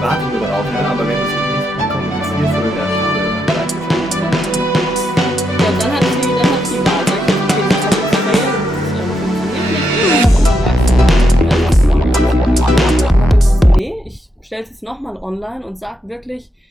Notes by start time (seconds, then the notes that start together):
Already playing: B3 B4
0.10 D3 G3 G4 G5
0.21 G4
0.31 G4
0.42 E5
0.52 G4
0.63 G4
0.73 F#5
0.84 G4
0.95 G4
1.06 D5
1.79 F#2 D3 F#3 A3 E4 A4 A5
1.90 D5
2.00 D5
2.11 F#5
2.21 D5
2.32 D5
2.42 E5
2.54 D5
2.64 D5
2.75 D5
3.48 E3 G3 B3 F#4 B4 E5, snare, riser
3.59 E4
3.69 E4, closed hi-hat
3.80 B4
3.90 E4, snare
4.01 E4
4.11 D5, closed hi-hat
4.23 E4
4.33 E4, snare
4.44 B4, closed hi-hat
4.54 closed hi-hat
4.75 snare
4.96 open hi-hat
5.17 F#2 D3 F#3 F#5, snare
5.28 B4
5.38 B4, closed hi-hat
5.49 D5
5.59 B4, snare
5.70 B4
5.80 E5, closed hi-hat
5.92 B4
6.02 B4, snare
6.13 B4, closed hi-hat
6.23 closed hi-hat
6.44 snare
6.65 open hi-hat
6.86 G3 G4 G5, snare
6.97 G4
7.07 G4, snare, closed hi-hat
7.18 E5
7.28 G4, snare
7.39 G4
7.49 F#5, snare, closed hi-hat
7.61 G4
7.71 G5, snare
7.82 G4, closed hi-hat
7.92 G4, snare, closed hi-hat
8.03 E5
8.13 G4, snare
8.24 G4
8.34 F#5, snare, open hi-hat
8.45 G4
8.55 F#2 F#3 A3 E4 A4
9.40 reverse cymbal
10.03 high tom
10.14 mid tom
10.24 E1 B2 E3 G3 E4 G4, kick, crash, impact
10.45 G4 B4 E5, closed hi-hat
10.66 B1
10.88 closed hi-hat
10.99 G4 B4 E5
11.09 E1, snare
11.20 closed hi-hat
11.30 closed hi-hat
11.41 E2
11.51 snare
11.72 E1, kick, open hi-hat
11.83 D2
12.04 B1
12.14 G4 B4 E5, closed hi-hat
12.46 B1
12.57 closed hi-hat
12.68 G4 B4 E5
12.78 snare
12.89 closed hi-hat
12.99 closed hi-hat
13.10 E1, kick
13.31 kick
13.41 open hi-hat
13.62 E1, kick